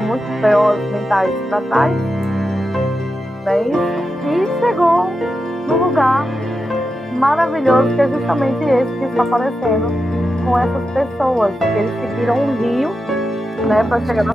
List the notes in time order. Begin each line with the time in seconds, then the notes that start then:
Already playing: C3 E3 G3 E4 G4 A#4 C5 E5 A#5
0.02 G4
0.24 C3 G3 C4
0.51 A#4
0.75 C3 G4
1.00 G4
1.24 G3 A#3 C4 G4 C5
1.51 A#4
1.74 G2 C3 A#3 E4 A#4 C6
1.99 G4
2.24 G3
2.49 G4
2.73 C3 C5
3.00 G4
3.24 G3
3.49 A#4
3.71 D3 F3 A3 C4 F4 C5 D5 A5
3.75 C5
3.98 F4
4.21 D3 A3 C4
4.46 C5
4.70 A2 F4
4.96 F4
5.21 C4 F4 A#4
5.46 F4
5.68 A2 D3 A3 C4 F4 A4
5.93 F4
6.17 A3
6.42 F4
6.65 A2
6.70 C5
6.91 F4
7.15 A3
7.41 C5
7.65 A#2 F3 A#3 D4 F4 A4 D5
7.90 F4
8.14 A#2 A#3 D4
8.38 F4
8.63 F3 F4
8.88 F4
9.12 A#3 D4 F4
9.16 A#4
9.38 F4
9.62 F2 A#2 D4 A4
9.88 F4
10.12 A#3
10.38 F4
10.62 F3 A#4
10.88 F4
11.11 A#3
11.37 F4
11.60 A2 E3 A3 C#4 G4 C#5 E5
11.87 G4
12.10 A2 A3 C#4
12.36 C#5
12.59 E3 G4
12.85 G4
13.07 A3 C#4 G4 C#5
13.33 G4
13.57 E2 A2 A3 C#4 A4
13.83 G4
14.08 A3